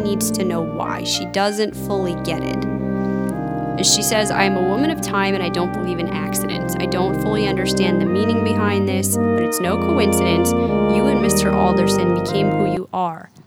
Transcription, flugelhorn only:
\new Staff \with { instrumentName = "Flugelhorn" } { \time 3/4 \key bes \major \tempo 4 = 113 d'2~ d'8 r8 | \key c \minor ees'2 ees'4 | f'4 f'2 | g'2 g'4 |
g'4 g'4 g'8 aes'8 | \key ees \major bes'4. r8 bes'4 | bes'2 bes'4 | bes'2 c''4 | }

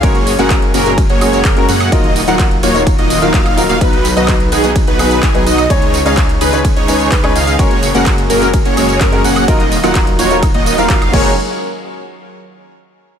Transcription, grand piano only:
\new Staff \with { instrumentName = "Grand piano" } { \time 4/4 \key fis \major \tempo 4 = 127 <gis cis' fis' ais'>16 r8 <gis cis' fis' ais'>4 <gis cis' fis' ais'>16 r8 <gis cis' fis' gis'>8 r16 <gis cis' fis' ais'>16 r8 | <fis dis' eis' ais'>16 r8 <fis dis' eis' ais'>4 <fis dis' eis' ais'>16 r8. <fis dis' eis' ais'>8 r16 <fis dis' eis' ais'>16 r16 | <fis b dis' b'>16 r8 <fis b dis' b'>4 <fis b dis' b'>16 r8 <fis b dis' gis'>8 r16 <fis b dis' b'>16 r8 | <gis cis' dis' cis''>16 r8 <gis cis' dis' cis''>4 <gis cis' dis' cis''>16 r8 <gis cis' dis' b'>8 r16 <gis cis' dis' cis''>16 r8 |
<gis cis' fis' ais'>16 r8 <gis cis' fis' ais'>4 <gis cis' fis' ais'>16 r8 <gis cis' fis' gis'>8 r16 <gis cis' fis' ais'>16 r8 | <fis dis' eis' ais'>16 r8 <fis dis' eis' ais'>4 <fis dis' eis' ais'>16 r8. <fis dis' eis' ais'>8 r16 <gis cis' fis' ais'>8 | r1 | }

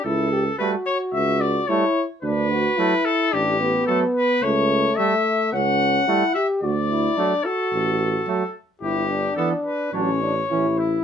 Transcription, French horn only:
\new Staff \with { instrumentName = "French horn" } { \time 4/4 \key d \major \tempo 4 = 109 e'8 g'8 fis'2 e'8 r8 | d'8 fis'8 e'4 d'8 b4. | a2 cis'4 e'8 g'8 | fis'8 e'8 d'8 fis'2 r8 |
e'8 d'4. cis'8 d'8 e'4 | }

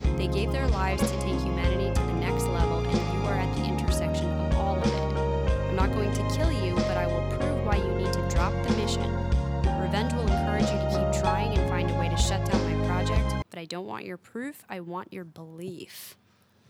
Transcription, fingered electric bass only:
\new Staff \with { instrumentName = "Fingered electric bass" } { \clef bass \time 6/8 \key des \major \tempo 4. = 62 des,4. c,4 aes,,8 | bes,,4. aes,,4 d,8 | ees,4. des,4 g,,8 | aes,,4. ges,,4 f,,8 |
ges,,4. f,,4 des,8 | ees,4. des,4 g,,8 | aes,,4. aes,,4 c,8 | }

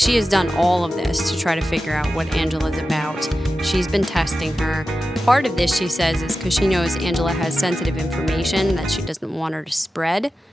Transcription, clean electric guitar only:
\new Staff \with { instrumentName = "Clean electric guitar" } { \time 4/4 \key cis \dorian \tempo 4 = 106 <e ais dis' gis'>16 r16 <e ais dis' gis'>16 <e ais dis' gis'>16 r4 <e ais dis' gis'>16 r8 <e ais dis' gis'>16 r8 <e ais dis' gis'>16 r16 | <dis ais cis' g'>16 r8 <dis ais cis' g'>16 r16 <dis ais cis' ais'>16 <dis ais cis' g'>16 r8 <dis ais cis' g'>16 <dis ais cis' g'>16 r8 <dis ais cis' g'>16 <dis ais cis' g'>16 r16 | <fis b dis' gis'>16 r16 <fis b dis' gis'>16 <fis b dis' gis'>16 r4 <fis b dis' gis'>16 r8 <fis b dis' gis'>16 r8 <eis b dis' gis'>16 r16 | <eis b dis' gis'>16 r8 <eis b dis' gis'>16 r16 <eis b dis' ais'>16 <eis b dis' gis'>16 r8 <eis b dis' gis'>16 <eis b dis' gis'>16 r8. <gis b eis' gis'>16 r16 | }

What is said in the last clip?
She has done all of this to try to figure out what Angela's about. She's been testing her. Part of this, she says, is because she knows Angela has sensitive information that she doesn't want her to spread,